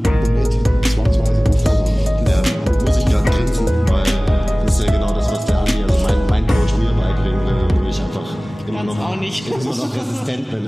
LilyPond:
<<
  \new Staff \with { instrumentName = "Grand piano" } { \time 4/4 \key gis \minor \tempo 4 = 149 ais'8. gis'16 ais'8 b'4 cis''8 cis''4 | dis''8. cis''16 dis''8 cis''4 b'8 dis''4 | b'8. ais'16 b'8 cis''4 dis''8 dis''4 | e''8. dis''16 e''8 dis''4 cis''8 b'8 r8 |
b'2. r4 | r1 | }
  \new Staff \with { instrumentName = "Analog synth pad" } { \clef bass \time 4/4 \key gis \minor << { <gis b gis'>1~ | <gis b gis'>1~ | <gis b gis'>1~ | <gis b gis'>1 |
<dis gis b gis'>1~ | <dis gis b gis'>1 | } \\ { dis1~ | dis1 | e1~ | e1 |
r1 | r1 | } >> }
  \new Staff \with { instrumentName = "String section" } { \clef bass \time 4/4 \key gis \minor <b,, gis, dis>8. r2. r16 | r1 | <b,, gis, e>8. r2. r16 | r1 |
<b,, gis, dis>1~ | <b,, gis, dis>1 | }
  \new Staff \with { instrumentName = "808-style bass" } { \clef bass \time 4/4 \key gis \minor gis,,4. gis,,4 gis,,4 gis,,8 | gis,,4. gis,,8 r8 gis,,8 gis,,8 gis,,8 | e,,4 e,8 e,,4 e,,4 e,,8 | e,,8. b,,16 r8 dis,,4 e,,8 e,,8 e,,8 |
gis,,1 | r1 | }
  \new DrumStaff \with { instrumentName = "Drums" } \drummode { \time 4/4 <hh bd>8 hh8 hh8 <hh bd>8 <hc hh sn>8 bd8 \tuplet 3/2 { hh16 r16 r16 <hh bd>16 hh16 hh16 } | <hh bd>8 hh8 hh8 <hho bd>8 \tuplet 3/2 { <hc hh sn>16 r16 r16 <hh bd>16 hh16 hh16 <hh bd>16 hh16 hh16 <hho bd>16 r16 r16 } | <hh bd>8 hh8 hh8 <hh bd>8 <hc hh sn>8 bd8 \tuplet 3/2 { hh16 r16 r16 <hh bd>16 hh16 hh16 } | <hh bd>8 hh8 \tuplet 3/2 { hh16 hh16 hh16 <hh bd>16 r16 r16 } <hc hh sn>8 <hh bd>32 hh32 hh32 hh32 <hh bd>8 bd8 |
<cymc bd>4 r4 r8 toml16 tomfh16 bd4 | r4 r4 r4 r4 | }
>>